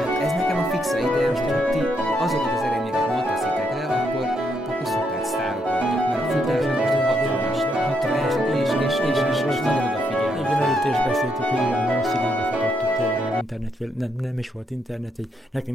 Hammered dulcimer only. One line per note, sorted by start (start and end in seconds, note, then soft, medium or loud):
0.00 1.02 B3 medium
0.00 0.76 C#4 medium
0.00 0.23 E4 medium
0.07 0.39 F#4 medium
0.24 0.55 E4 medium
0.39 3.08 F#4 medium
0.55 1.34 E4 medium
0.70 0.92 D4 medium
0.86 1.49 C#4 medium
1.02 1.81 B3 medium
1.34 3.56 E4 medium
1.49 5.35 C#4 medium
1.81 5.96 B3 medium
1.97 2.29 B4 medium
2.13 2.45 A4 medium
2.30 5.03 B4 medium
2.46 2.93 A4 medium
2.94 3.31 A4 medium
3.09 3.41 F#4 medium
3.25 4.90 G#4 medium
3.41 3.88 F#4 medium
3.57 4.04 E4 medium
3.88 5.65 F#4 medium
4.04 4.36 E4 medium
4.37 4.69 E4 medium
4.69 6.13 E4 medium
4.84 5.06 A4 medium
5.06 5.28 A4 medium
5.28 5.88 A4 medium
5.65 5.97 F#4 medium
5.82 8.42 G#4 medium
5.97 7.72 F#4 medium
6.13 6.76 E4 medium
6.29 6.67 C#4 medium
6.44 8.20 B3 medium
6.61 8.04 D4 medium
6.76 7.56 E4 medium
7.57 7.88 E4 medium
7.72 9.48 F#4 medium
7.88 9.32 E4 medium
8.04 8.58 D4 medium
8.20 12.34 B3 medium
8.36 9.70 A3 medium
8.52 8.74 C#4 medium
8.68 10.19 D4 medium
9.33 9.96 E4 medium
9.48 9.80 F#4 medium
9.64 10.44 G#4 medium
9.80 11.40 F#4 medium
9.97 11.87 E4 medium
10.13 11.15 C#4 medium
10.45 10.67 G#4 medium
10.61 10.82 A4 medium
10.76 10.87 G#4 medium
10.87 10.98 G#4 medium
10.98 11.56 G#4 loud
11.09 13.41 D4 medium
11.40 11.72 F#4 medium
11.57 13.41 G#4 medium
11.72 12.04 F#4 medium
11.88 12.52 E4 medium
12.05 13.31 F#4 medium
12.53 13.41 E4 medium
13.32 13.41 F#4 medium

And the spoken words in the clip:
Hát ez nekem a fixa ideám, Most hogyha ti azokat az eredményeket ma teszitek le, akkor, akkor szupersztárok vagytok, mert hát a futás igen, az most egy hatalmas, világ, hatalmas trend, igen, és, és, igen, és, és, rossz, és nagyon odafigyelnek Igen, itt is beszéltük, hogy igen, hogy rossz időbe futottuk, tényleg még internet, nem, nem is volt internet, egy, nekem